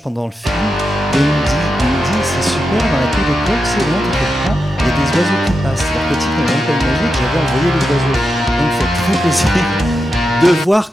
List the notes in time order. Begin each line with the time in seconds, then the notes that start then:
0.44 G1 G2 G4 D5 A#5, kick, ride
0.48 D3 G3
0.79 ride
1.13 D2 D3 A3 D4, snare, ride
1.46 G1 G2 D3 G3, kick, ride
1.79 F1 F2 C3 F3 F4 C5 C6, kick, ride
2.13 ride
2.31 snare
2.46 snare, ride
2.79 D#2 D#3 A#3 D#4 D5 A#5, kick, ride
2.84 G4
3.13 D2 D3 A3 D4, kick, ride
3.46 A#1 A#2 F3 A#3 F4 A#4, kick, ride
3.80 snare, ride
4.13 C2 C3 G3 C4 G4, kick, crash
4.17 D5
4.46 G1 G2 D3, kick
4.78 D#2 D#3 A#3 D#4, kick, ride
5.11 G2 G3 D4 G4, snare, ride
5.46 G1 G2 D3, kick, ride
5.79 D#2 D#3 A#3 D#4 A#4, kick, ride
6.14 ride
6.45 A#2 A#3 F4 A#4, snare, ride
6.79 D#2 D#3 A#3 D#4, kick, ride
7.14 C2 C3 G3 C4 G4 C5 C6, kick, ride
7.48 ride
7.81 snare, ride
8.13 A#2 A#3 D#4 F4 A#4 A#5, kick, crash
8.47 A#2 A#3 F4 A#4, kick
8.80 F2 F3 C4 F4 C5 C6, kick, ride
9.13 snare, ride
9.45 G2 D#3 G3 D4 G4 A#4 A#5, kick, ride
9.79 D#2 D#3 A#3, kick, ride
10.13 A#2 A#3 F4 A#4, kick, ride
10.45 D#3 D#4 A#4 D#5, snare, ride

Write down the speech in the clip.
pendant le film et il me dit, il me dit, c'est super dans la cour d'école. Tu sais, au moment où tu as fait le plan, il y a des oiseaux qui passent. C'est-à-dire que le type n'avait même pas imaginé que j'avais envoyé les oiseaux. Donc, faites très plaisir de voir